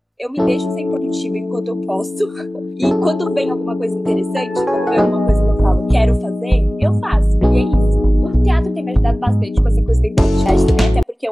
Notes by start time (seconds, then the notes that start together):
0.37 F#3 C#4 E4 A4
2.82 F#3 C#4 E4 G#4
2.91 A4
4.05 F#3 C#4 E4 A4
4.37 A5
4.56 F#4 B4
4.67 G#4 C#5 G#5
4.87 E4 A4 F#5
4.97 F#3 A#3 D#4 G#4 D#5
5.04 B3
5.28 G#1
5.59 G#1
5.90 B1
6.51 G#1
6.82 G#2
7.12 G#1
7.41 B1 F#3 B3 D#4 G#4
7.73 G#1
8.04 G#1
8.34 B1
8.96 G#1
9.26 G#2
9.57 G#1
9.88 B1
10.17 F#1 F#3 C#4 E4 A4, kick, closed hi-hat, crash
10.48 F#1 F#3 C#4 E4 F#4, closed hi-hat
10.68 kick, closed hi-hat
10.79 A1, snare, closed hi-hat